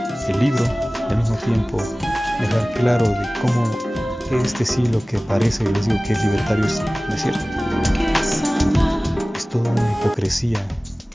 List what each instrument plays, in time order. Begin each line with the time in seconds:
Already playing: analog synth lead F5
0.09 fm bass C2, synth pluck G4, analog synth lead E5, kick, closed hi-hat
0.22 closed hi-hat
0.34 fm bass C2, analog polysynth G3 C4 E4 G4, synth pluck E4, closed hi-hat
0.46 closed hi-hat
0.57 fm bass C2, synth pluck G4, kick, snare, closed hi-hat
0.70 synth pluck F4, closed hi-hat
0.82 fm bass C2, analog polysynth E4 G4, synth pluck E4, closed hi-hat
0.94 fm bass C2, analog polysynth G3 C4 E4 G4, closed hi-hat
1.06 synth pluck F4
1.18 synth pluck E4
1.30 analog polysynth E4 G4, synth pluck F4
1.42 analog polysynth G3 C4 E4 G4
1.55 synth pluck E4
1.79 analog polysynth G3 C4 E4 G4, synth pluck E4
1.91 synth pluck C4
2.03 fm bass F1, analog synth lead G#5, kick, closed hi-hat, crash
2.27 fm bass F1, analog polysynth F4 G4, analog synth lead G#5, closed hi-hat
2.39 analog polysynth G#3 C4 F4 G#4
2.51 fm bass F1, analog synth lead D#5, kick, snare, closed hi-hat
2.75 fm bass F1, analog polysynth G#3 C4 F4 G4, analog synth lead F5, closed hi-hat
2.88 fm bass F1
3.00 fm bass F1, kick, closed hi-hat
3.24 fm bass F1, analog polysynth F4 G4, analog synth lead G5, closed hi-hat
3.36 analog polysynth G#3 C4 F4 G4
3.48 fm bass F1, analog synth lead C5, kick, snare, closed hi-hat
3.72 fm bass G1, analog polysynth F4 G4, analog synth lead C5, closed hi-hat
3.84 analog polysynth G#3 C4 F4 G4
3.96 fm bass F1, kick, closed hi-hat
4.20 fm bass F1, analog polysynth F4 G4, closed hi-hat
4.32 analog polysynth G#3 C4 F4 G4
4.45 fm bass F1, kick, snare, closed hi-hat
4.69 fm bass F1, analog polysynth G#3 C4 F4 G4, closed hi-hat
4.81 fm bass F1
4.93 fm bass F1, kick, closed hi-hat
5.17 fm bass F1, analog polysynth F4 G4, closed hi-hat
5.29 analog polysynth G#3 C4 F4 G4
5.41 fm bass F1, kick, snare, closed hi-hat
5.66 fm bass D#2, analog polysynth G3 A#3 D#4 G4, closed hi-hat
5.90 synth pluck D#4, analog synth lead G5, kick, closed hi-hat
6.14 fm bass D#2, analog polysynth D#4 G4, synth pluck G4, analog synth lead G5, closed hi-hat
6.26 analog polysynth G3 A#3 D#4 G4
6.38 fm bass D#2, synth pluck F4, kick, snare, closed hi-hat
6.46 analog synth lead F5
6.51 synth pluck D#4
6.62 fm bass D#2, analog polysynth G3 A#3 D#4 G4, synth pluck F4, closed hi-hat
6.71 analog synth lead D#5
6.75 fm bass D#2
6.87 fm bass D#2, synth pluck G4, analog synth lead G5, kick, closed hi-hat
6.99 synth pluck G#4
7.11 fm bass D#2, analog polysynth D#4 G4, closed hi-hat
7.23 analog polysynth G3 A#3 D#4 G4, synth pluck G#4
7.35 fm bass D#2, synth pluck G4, kick, snare, closed hi-hat
7.59 fm bass C#2, synth pluck C4, analog polysynth D#4 G4, closed hi-hat
7.72 analog polysynth G3 A#3 D#4 A#4, synth pluck C#4
7.84 fm bass D#2, synth pluck D#4, kick, closed hi-hat
8.08 fm bass D#2, analog polysynth D#4 G4, synth pluck G4, closed hi-hat
8.20 analog polysynth G3 A#3 D#4 G4
8.32 fm bass D#2, synth pluck F4, kick, snare, closed hi-hat
8.44 synth pluck D#4
8.56 fm bass D#2, analog polysynth G3 A#3 D#4 G4, synth pluck F4, closed hi-hat
8.68 fm bass D#2
8.80 fm bass D#2, synth pluck G4, kick, closed hi-hat
8.92 synth pluck G#4
9.04 fm bass D#2, analog polysynth D#4 G4, closed hi-hat
9.17 analog polysynth G3 A#3 D#4 G4, synth pluck G#4
9.29 synth pluck G4
9.53 synth pluck C4, analog polysynth D#4 G4
9.65 analog polysynth G3 A#3 D#4 A#4, synth pluck C#4
9.77 fm bass G#1, analog synth lead G#4, kick, closed hi-hat, crash
10.01 fm bass G#1, analog polysynth G#3 A#3 B3 D#4 G#4, closed hi-hat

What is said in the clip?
el libro y al mismo tiempo dejar claro de cómo este sí lo que parece, les digo que es libertario, es, no es cierto. Es toda una hipocresía